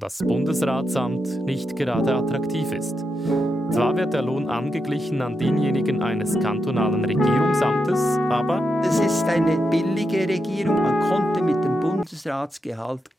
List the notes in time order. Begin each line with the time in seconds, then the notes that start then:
0.20 F#3 B3
0.25 D4 A4
1.94 E3 A3
1.99 C#4 G4
2.07 G#4
3.25 E3 A3
3.29 C#4 G#4
3.69 E3 A3
3.73 D4 F4
3.82 F#4
5.41 E3 G#3 A#3
5.47 F#4
6.29 E3 G3
6.33 A#3 F#4
6.74 E3 G3
6.79 A#3 F#4
7.15 D3 A3
7.19 B3 F#4 G#4
7.92 F#4
8.50 E4
8.92 E3 A3
8.96 C#4 G#4
9.36 E3 A3
9.40 C#4 E4
10.65 E3 A3 G#4
10.69 D4 E4
10.78 F#4
11.40 F#4
11.98 G#4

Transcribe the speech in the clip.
das Bundesratsamt nicht gerade attraktiv ist. Zwar wird der Lohn angeglichen an denjenigen eines kantonalen Regierungsamtes, aber es ist eine billige Regierung. Man konnte mit dem Bundesratsgehalt